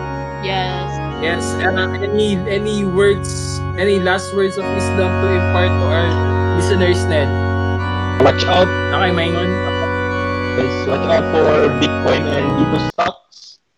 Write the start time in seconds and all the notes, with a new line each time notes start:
Already playing: C#2 C#3 A#4
0.04 C#4
0.25 C#2 C#3
0.45 B3
0.67 F4 G#4
0.89 D#4
1.10 F#2 F#3 A#3 C#4 F#4
1.98 C#2 C#3
2.83 F#1 F#2
3.74 C#5
4.59 F#1 F#2 F#3 A#3 C#4 D#5
5.77 C#5
5.97 B4
6.16 A#4
6.23 G#4
6.31 A#4
6.96 F#4
7.79 F#1 F#2 F#3 B3 D4 B4
10.11 C#5
10.86 F#1 F#2 F#3 A#3 C#4 D#5
12.01 C#5
12.20 A#4
12.39 B1 B2 D#3 G#3 D#4 B4